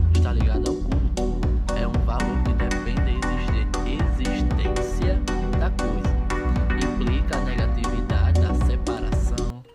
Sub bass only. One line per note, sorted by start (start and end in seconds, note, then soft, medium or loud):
0.00 0.23 E2 loud
0.29 0.47 B1 medium
0.55 0.63 D1 medium
0.80 1.13 E1 medium
1.17 1.51 E1 loud
1.57 1.90 E1 medium
1.94 2.28 E1 loud
2.34 2.43 B1 medium
2.60 2.78 E1 medium
2.85 3.18 E1 loud
3.22 3.56 E1 loud
3.62 3.95 E1 medium
3.99 4.33 E1 medium
4.39 4.48 B1 medium
4.65 4.83 E1 medium
4.90 5.23 E1 loud
5.28 5.62 E1 medium
5.67 6.00 E1 medium
6.05 6.38 E1 medium
6.44 6.53 B1 loud
6.70 6.88 E1 medium
6.96 7.28 E1 loud
7.33 7.67 E1 loud
7.73 8.05 E1 medium
8.10 8.44 E2 loud
8.50 8.68 B1 medium
8.75 8.84 D1 medium
9.01 9.33 E1 medium
9.38 9.50 E1 loud